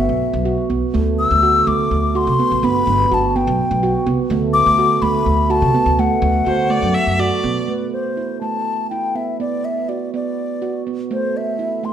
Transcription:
Already playing: handpan B3, flute E5
0.09 upright bass B1
0.33 upright bass B1
0.45 handpan F#4
0.70 upright bass B1, handpan B3
0.94 upright bass D2, handpan A3
1.19 flute E6
1.31 upright bass D2
1.43 handpan F#4
1.67 upright bass D2, handpan A3, flute D6
1.91 upright bass D2
2.15 handpan F#4, flute C6
2.27 upright bass C3
2.40 handpan B3
2.51 upright bass A1
2.63 upright bass G1, handpan B3, flute B5
2.87 upright bass G1
3.11 upright bass G1, handpan F#4, flute A5
3.36 handpan B3, flute G5
3.47 upright bass B1
3.71 upright bass B1
3.83 handpan F#4
4.06 upright bass C2, handpan B3
4.30 upright bass D2, handpan A3
4.53 flute D6
4.66 upright bass D2
4.79 handpan F#4
5.02 upright bass D2, handpan A3, flute B5
5.26 upright bass D2
5.50 handpan F#4, flute A5
5.62 upright bass C3
5.74 handpan B3
5.86 upright bass D2
5.99 handpan A3, flute F#5
6.22 upright bass D2
6.46 upright bass D2, handpan F#4, viola C5
6.70 handpan A3, viola D5
6.82 upright bass F#2
6.94 viola E5
7.07 upright bass F#2
7.19 handpan F#4, viola D5
7.44 upright bass B1, handpan B3
7.68 handpan A3, flute B4
7.93 flute C5
8.17 handpan E4
8.41 handpan A3, flute A5
8.90 handpan E4, flute G5
9.15 handpan B3, flute E5
9.40 handpan B3, flute D5
9.65 flute E5
9.89 handpan F#4, flute D5
10.14 handpan B3, flute D5
10.62 handpan F#4
10.87 handpan B3
11.11 handpan A3, flute C5
11.37 flute E5
11.59 handpan E4
11.83 handpan A3, flute C6

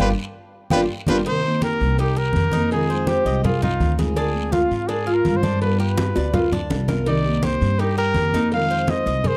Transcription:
0.00 upright bass G1, steel-string acoustic guitar G3 B3 D4, cuban tres D4 F4 G4, violin section D4 F4 G4, trumpet B4
0.70 upright bass G1, steel-string acoustic guitar G3 B3 D4, cuban tres D4 F4 G4, violin section D4 F4 G4, trumpet B4, cowbell, high conga, long guiro
1.07 upright bass G1, steel-string acoustic guitar G3 B3 D4, violin section D4 F4 G4, cuban tres D4 F4 G4, trumpet B4, cowbell, high conga, long guiro
1.25 steel-string acoustic guitar C3 D#3 A#3 C4 G4, cuban tres D#4, trumpet C5, cowbell, high conga, long guiro
1.44 steel-string acoustic guitar D#3 A#3 C4 G4, high conga
1.62 cuban tres G4, trumpet A#4, cowbell, high conga, short guiro
1.80 upright bass C2, high conga, short guiro
1.98 cuban tres D#4, trumpet G4, muted steel-string acoustic guitar stroke, cowbell, high conga, long guiro
2.16 cuban tres G4, trumpet A#4, high conga
2.33 upright bass F2, steel-string acoustic guitar D#3 A#3, cowbell, high conga, short guiro
2.37 steel-string acoustic guitar C4 G4
2.52 steel-string acoustic guitar A#3 C4 G4, cuban tres D#4, cowbell, high conga, short guiro
2.56 steel-string acoustic guitar D#3
2.71 steel-string acoustic guitar C3 D#3 G#3 C4 F4, trumpet G#4, cowbell, high conga, long guiro
2.89 steel-string acoustic guitar D#3 G#3 C4 F4, cuban tres C5, high conga
3.07 trumpet G4, cowbell, high conga, short guiro
3.25 upright bass C2, cuban tres D#5, high conga, short guiro
3.44 trumpet F4, cuban tres G#4, muted steel-string acoustic guitar stroke, cowbell, high conga, low conga, long guiro
3.62 cuban tres D#4, trumpet F4, high conga, low conga
3.80 upright bass D2, steel-string acoustic guitar D#3 G#3 C4 F4, cowbell, high conga, short guiro
3.98 steel-string acoustic guitar D#3 G#3 C4 F4, cuban tres G#4, cowbell, high conga, short guiro
4.16 steel-string acoustic guitar D3 G#3 C4 F4, cuban tres D4, trumpet G#4, cowbell, high conga, long guiro
4.34 steel-string acoustic guitar G#3 C4 F4, high conga
4.52 cuban tres F4, trumpet F4, cowbell, high conga, short guiro
4.71 upright bass G#2, high conga, short guiro
4.88 cuban tres D4, trumpet G#4, muted steel-string acoustic guitar stroke, cowbell, high conga, long guiro
5.07 cuban tres F4, high conga
5.14 trumpet A#4
5.25 upright bass G2, steel-string acoustic guitar D3 G#3 C4 F4, cowbell, high conga, short guiro
5.37 trumpet C5
5.43 steel-string acoustic guitar G#3 C4 F4, cuban tres D4, cowbell, high conga, short guiro
5.61 steel-string acoustic guitar G3 B3 F4, trumpet B4, cowbell, high conga, long guiro
5.79 steel-string acoustic guitar B3 F4, cuban tres G4, trumpet B4, high conga
5.97 cowbell, high bongo, high conga, short guiro
6.16 upright bass D2, cuban tres D5, high bongo, high conga, short guiro
6.34 cuban tres F4, muted steel-string acoustic guitar stroke, cowbell, high bongo, high conga, low conga, long guiro
6.52 cuban tres D4, high conga, low conga
6.70 upright bass C2, steel-string acoustic guitar G3 B3 F4, cowbell, low bongo, high conga, short guiro
6.88 steel-string acoustic guitar B3 F4, cuban tres A#4, cowbell, low bongo, high conga, short guiro
7.06 steel-string acoustic guitar C3 D#3 A#3 C4 G4, cuban tres D#4, trumpet D5, cowbell, high conga, long guiro
7.25 steel-string acoustic guitar D#3 A#3 C4 G4, high conga
7.43 cuban tres G4, trumpet C5, cowbell, high conga, short guiro
7.61 upright bass G2, high conga, short guiro
7.79 cuban tres D#4, trumpet G4, muted steel-string acoustic guitar stroke, cowbell, high conga, long guiro
7.97 cuban tres G4, trumpet A#4, high conga
8.14 upright bass F2, steel-string acoustic guitar D#3 A#3 C4 G4, cowbell, high conga, short guiro
8.34 steel-string acoustic guitar D#3 A#3 C4 G4, cuban tres D#4, cowbell, high conga, short guiro
8.52 steel-string acoustic guitar C3 D#3 G#3 C4 F4, trumpet F5, cowbell, high conga, long guiro
8.69 steel-string acoustic guitar D#3 G#3 C4 F4, cuban tres C5, high conga
8.87 trumpet D#5, cowbell, high conga, short guiro
9.06 upright bass C2, cuban tres D#5, high conga, short guiro
9.24 cuban tres G#4, trumpet C5, muted steel-string acoustic guitar stroke, cowbell, high conga, low conga, long guiro

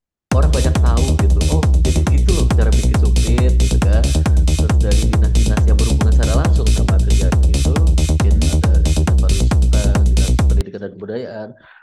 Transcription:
0.32 kick, closed hi-hat
0.42 fm bass D#2, closed hi-hat
0.53 fm bass C#2, open hi-hat
0.64 fm bass D#2, closed hi-hat
0.75 kick, closed hi-hat
0.86 fm bass D#2, closed hi-hat
0.97 fm bass D#2, open hi-hat
1.08 fm bass D#2, closed hi-hat
1.19 kick, closed hi-hat
1.30 fm bass D#2, closed hi-hat
1.41 fm bass D#2, open hi-hat
1.52 fm bass D#2, closed hi-hat
1.63 kick, closed hi-hat
1.74 fm bass D#2, closed hi-hat
1.85 fm bass D#2, open hi-hat
1.96 fm bass D#2, closed hi-hat
2.07 kick, closed hi-hat
2.18 fm bass B1, closed hi-hat
2.29 fm bass F#1, open hi-hat
2.40 fm bass B1, closed hi-hat
2.50 kick, closed hi-hat
2.61 fm bass B1, closed hi-hat
2.72 fm bass B1, open hi-hat
2.83 fm bass B1, closed hi-hat
2.94 kick, closed hi-hat
3.05 fm bass B1, closed hi-hat
3.16 fm bass B1, open hi-hat
3.27 fm bass B1, closed hi-hat
3.38 kick, closed hi-hat
3.49 fm bass B1, closed hi-hat
3.60 fm bass B1, open hi-hat
3.71 fm bass B1, closed hi-hat
3.82 kick, closed hi-hat
3.93 fm bass D#2, closed hi-hat
4.04 fm bass C#2, open hi-hat
4.15 fm bass D#2, closed hi-hat
4.26 kick, closed hi-hat
4.37 fm bass D#2, closed hi-hat
4.48 fm bass D#2, open hi-hat
4.59 fm bass D#2, closed hi-hat
4.69 kick, closed hi-hat
4.81 fm bass A#1, closed hi-hat
4.91 fm bass A#1, open hi-hat
5.02 fm bass A#1, closed hi-hat
5.13 kick, closed hi-hat
5.24 fm bass A#1, closed hi-hat
5.35 fm bass A#1, open hi-hat
5.46 fm bass A#1, closed hi-hat
5.57 kick, closed hi-hat
5.68 fm bass C#2, closed hi-hat
5.79 fm bass B1, open hi-hat
5.90 fm bass C#2, closed hi-hat
6.01 kick, closed hi-hat
6.12 fm bass C#2, closed hi-hat
6.23 fm bass C#2, open hi-hat
6.34 fm bass C#2, closed hi-hat
6.45 kick, closed hi-hat
6.56 fm bass A#1, closed hi-hat
6.67 fm bass A#1, open hi-hat
6.78 fm bass A#1, closed hi-hat
6.88 kick, closed hi-hat
6.99 fm bass A#1, closed hi-hat
7.10 fm bass A#1, open hi-hat
7.21 fm bass B1, closed hi-hat
7.32 kick, closed hi-hat
7.43 fm bass D#2, closed hi-hat
7.54 fm bass C#2, open hi-hat
7.65 fm bass D#2, closed hi-hat
7.76 kick, closed hi-hat
7.87 fm bass D#2, closed hi-hat
7.98 fm bass D#2, open hi-hat
8.09 fm bass D#2, closed hi-hat
8.20 kick, closed hi-hat
8.31 fm bass D#2, closed hi-hat
8.42 fm bass D#2, open hi-hat
8.53 fm bass D#2, closed hi-hat
8.64 kick, closed hi-hat
8.75 fm bass D#2, closed hi-hat
8.85 fm bass D#2, open hi-hat
8.96 fm bass D#2, closed hi-hat
9.07 kick, closed hi-hat
9.18 fm bass B1, closed hi-hat
9.29 fm bass F#1, open hi-hat
9.40 fm bass B1, closed hi-hat
9.51 kick, closed hi-hat
9.62 fm bass B1, closed hi-hat
9.73 fm bass B1, open hi-hat
9.84 fm bass B1, closed hi-hat
9.95 kick, closed hi-hat
10.06 fm bass B1, closed hi-hat
10.17 fm bass B1, open hi-hat
10.28 fm bass B1, closed hi-hat
10.39 kick, closed hi-hat
10.50 fm bass B1, closed hi-hat

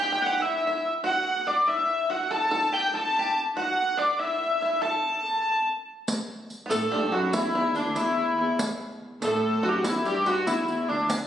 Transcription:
Already playing: hurdy-gurdy G5
0.00 five-string banjo G4
0.12 five-string banjo G4
0.22 hurdy-gurdy F#5
0.26 five-string banjo G4
0.40 five-string banjo E4, hurdy-gurdy E5
0.67 five-string banjo E4
1.04 five-string banjo F#4, hurdy-gurdy F#5
1.47 five-string banjo D4, hurdy-gurdy D5
1.68 five-string banjo E4, hurdy-gurdy E5
2.10 five-string banjo F#4, hurdy-gurdy F#5
2.31 five-string banjo A4, hurdy-gurdy A5
2.51 five-string banjo A4
2.72 five-string banjo G4, hurdy-gurdy G5
2.94 five-string banjo A4, hurdy-gurdy A5
3.19 five-string banjo G4
3.57 five-string banjo F#4, hurdy-gurdy F#5
3.97 five-string banjo D4, hurdy-gurdy D5
4.19 five-string banjo E4, hurdy-gurdy E5
4.60 five-string banjo E4, hurdy-gurdy E5
4.82 five-string banjo A4, hurdy-gurdy A5
6.08 riq
6.50 riq
6.66 five-string banjo B3, hurdy-gurdy A4
6.70 viola da gamba A2, five-string banjo A3, riq
6.91 viola da gamba G2, five-string banjo G3
6.97 viola da gamba A2
7.02 viola da gamba G2
7.12 viola da gamba F#2, five-string banjo F#4, hurdy-gurdy F#4
7.33 viola da gamba E2, hurdy-gurdy E4, five-string banjo E4, riq
7.54 viola da gamba E2, five-string banjo E4
7.75 viola da gamba D2, five-string banjo D4, hurdy-gurdy D4, riq
7.79 viola da gamba E2
7.84 viola da gamba D2
7.95 viola da gamba E2, five-string banjo E4, hurdy-gurdy E4, riq
8.37 viola da gamba E2, hurdy-gurdy E4
8.59 riq
9.21 viola da gamba A2, five-string banjo A3, hurdy-gurdy A4, riq
9.63 viola da gamba F#2, five-string banjo F#4, hurdy-gurdy F#4
9.69 hurdy-gurdy G4
9.74 hurdy-gurdy F#4
9.84 viola da gamba E2, five-string banjo E4, hurdy-gurdy E4, riq
10.05 viola da gamba G2, five-string banjo G3, hurdy-gurdy G4, riq
10.26 five-string banjo F#4, hurdy-gurdy F#4, riq
10.47 viola da gamba E2, hurdy-gurdy E4, five-string banjo E4, riq
10.68 viola da gamba E2, riq
10.88 viola da gamba D2, hurdy-gurdy D4, five-string banjo D4
11.10 riq

